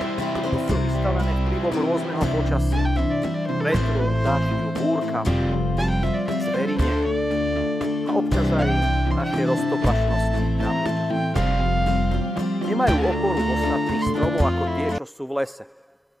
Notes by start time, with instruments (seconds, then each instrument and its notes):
Already playing: overdriven electric guitar E3 G3 C4 E4, steel-string acoustic guitar G3 C4 E4 C5, string section G4 E5 C6, fiddle E5
0.01 cajon slap
0.18 overdriven electric guitar C3 E3 G3 C4 E4, steel-string acoustic guitar G3 C4 E4, cajon slap
0.22 steel-string acoustic guitar C5
0.35 cajon slap
0.43 steel-string acoustic guitar G3 C4 E4 C5
0.52 cajon bass
0.68 upright bass C2, steel-string acoustic guitar C3 E3 G3 C4 E4 C5, overdriven electric guitar C3, cajon bass
0.95 overdriven electric guitar G3
1.19 steel-string acoustic guitar G3 C4 E4 C5, overdriven electric guitar E4
1.46 overdriven electric guitar C4
1.72 overdriven electric guitar E3, steel-string acoustic guitar G3 C4 E4 C5, cajon slap
1.97 overdriven electric guitar G3, steel-string acoustic guitar G3 C4 E4 C5
2.21 upright bass C2, steel-string acoustic guitar C3 E3 G3 D4 E4 C5, overdriven electric guitar C3 E3 G3, cajon bass
2.48 overdriven electric guitar C3 E3
2.71 overdriven electric guitar C3 E3, steel-string acoustic guitar G3 D4 E4 C5, fiddle A5
2.85 fiddle G5
2.96 overdriven electric guitar C3 E3, steel-string acoustic guitar G3 D4 E4 C5, fiddle E5
3.11 fiddle D5
3.22 overdriven electric guitar C3 E3, steel-string acoustic guitar G3 D4 E4 C5, fiddle E5, cajon slap
3.35 fiddle D5
3.47 overdriven electric guitar C3 E3, fiddle C5
3.60 fiddle A4
3.72 upright bass A1, overdriven electric guitar A2, steel-string acoustic guitar A2 E3, fiddle C5, cajon bass
3.76 overdriven electric guitar E3 A3, steel-string acoustic guitar A3 C4 E4 C5
3.99 overdriven electric guitar A2 E3, fiddle C5
4.24 overdriven electric guitar A2 E3, steel-string acoustic guitar A3 C4 E4 C5
4.51 overdriven electric guitar A2 E3
4.75 overdriven electric guitar A2 E3, steel-string acoustic guitar A3 C4 E4 C5, cajon slap
5.01 overdriven electric guitar A2 E3, steel-string acoustic guitar A3 C4 E4 C5
5.25 upright bass F1, steel-string acoustic guitar F3 G3 C4 F4 C5, overdriven electric guitar F3 G3 C4, cajon bass
5.53 overdriven electric guitar F3 G3
5.77 overdriven electric guitar F3 G3, steel-string acoustic guitar G3 C4 F4 C5, fiddle A5
5.90 fiddle G5
6.03 overdriven electric guitar F3 G3, steel-string acoustic guitar C4 F4 C5, fiddle E5
6.14 fiddle D5
6.28 overdriven electric guitar F3 G3, steel-string acoustic guitar G3 C4 F4, fiddle E5, cajon slap
6.32 steel-string acoustic guitar C5
6.42 fiddle D5
6.54 overdriven electric guitar F3 G3, steel-string acoustic guitar C4 F4 C5, fiddle C5
6.66 fiddle A4
6.79 upright bass D2, overdriven electric guitar D3 A3 D4, steel-string acoustic guitar D3 A3 D4 F4 A4, fiddle C5, cajon bass
7.05 overdriven electric guitar D3 A3, fiddle D5
7.30 overdriven electric guitar D3 A3, steel-string acoustic guitar A3 D4 F4
7.35 steel-string acoustic guitar A4
7.56 overdriven electric guitar D3 A3
7.81 overdriven electric guitar D3 A3, steel-string acoustic guitar A3 D4 F4 A4, cajon slap
8.06 overdriven electric guitar D3 A3, steel-string acoustic guitar D4 F4 A4
8.30 upright bass C2, steel-string acoustic guitar C3 E3 G3 D4 E4, overdriven electric guitar C3 E3 G3, string section D4 C5 E5, cajon bass
8.34 steel-string acoustic guitar C5
8.57 overdriven electric guitar C3 E3, fiddle G5
8.82 overdriven electric guitar C3 E3, steel-string acoustic guitar G3 D4 E4 C5
9.07 overdriven electric guitar C3 E3, fiddle C6
9.22 fiddle G5
9.33 overdriven electric guitar C3 E3, steel-string acoustic guitar G3 D4 E4, cajon slap
9.38 steel-string acoustic guitar C5
9.46 fiddle A5
9.58 overdriven electric guitar C3 E3, steel-string acoustic guitar D4 E4 C5
9.62 steel-string acoustic guitar G3
9.82 upright bass A1, overdriven electric guitar A2 E3 A3, steel-string acoustic guitar A2, string section C4 A4, cajon bass
9.86 steel-string acoustic guitar E3 A3 C4 E4 C5
10.09 overdriven electric guitar A2 E3, fiddle A5
10.34 overdriven electric guitar A2 E3, steel-string acoustic guitar A3 C4 E4 C5
10.59 overdriven electric guitar A2 E3, steel-string acoustic guitar E4 C5, fiddle A#5
10.63 steel-string acoustic guitar A3 C4
10.85 overdriven electric guitar A2 E3, steel-string acoustic guitar A3 C4 E4 C5, fiddle A5, cajon slap
11.11 overdriven electric guitar A2 E3, fiddle G5
11.35 upright bass F1, steel-string acoustic guitar F3 G3 C4 F4 C5, overdriven electric guitar F3 G3 C4, string section G4 F5, fiddle F5, cajon bass
11.60 overdriven electric guitar F3 G3
11.86 overdriven electric guitar F3 G3, steel-string acoustic guitar G3 C4 F4 C5
12.11 overdriven electric guitar F3 G3, steel-string acoustic guitar C4 F4 C5
12.36 overdriven electric guitar F3 G3, steel-string acoustic guitar G3 C4 F4, cajon slap
12.40 steel-string acoustic guitar C5
12.62 overdriven electric guitar F3 G3, steel-string acoustic guitar F4 C5
12.66 steel-string acoustic guitar C4
12.87 upright bass D2, overdriven electric guitar D3 A3 D4, steel-string acoustic guitar D3 A3 D4 F4, string section A3 F4 D5, fiddle G5, cajon bass
13.00 fiddle A#5
13.12 overdriven electric guitar D3 A3
13.37 overdriven electric guitar D3 A3, steel-string acoustic guitar A3 D4 F4 A4
13.61 overdriven electric guitar D3 A3, steel-string acoustic guitar D4 F4 A4
13.86 overdriven electric guitar D3 A3, steel-string acoustic guitar A3 D4 F4 A4, cajon bass, cajon slap
14.02 fiddle C6
14.06 cajon bass
14.14 overdriven electric guitar D3 A3, fiddle D4, steel-string acoustic guitar D4 F4 A4
14.23 cajon bass
14.38 upright bass F2, steel-string acoustic guitar F3 A3 C4 F4 A4, fiddle F4, cajon bass
14.42 string section A4 F5 C6
14.66 fiddle E4, cajon slap
14.89 steel-string acoustic guitar A3 C4 F4 A4, fiddle D4